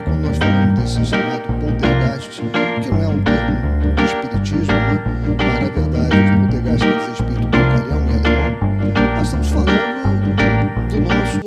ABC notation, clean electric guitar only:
X:1
M:4/4
L:1/16
Q:"Swing 16ths" 1/4=84
K:Gm
V:1 name="Clean electric guitar"
z2 [B,EGB] z3 [B,EGB] z3 [B,DFB] z3 [B,DFB] z | z2 [B,DGB] z3 [B,DGB] z3 [B,DGB] z3 [B,DGB] z | z2 [B,EGB] z3 [B,EGB] z3 [B,DFB] z3 [B,DFB] z | z2 [B,DGB] z3 [B,DGB] z3 [B,DGB] z3 [B,DGB] z |]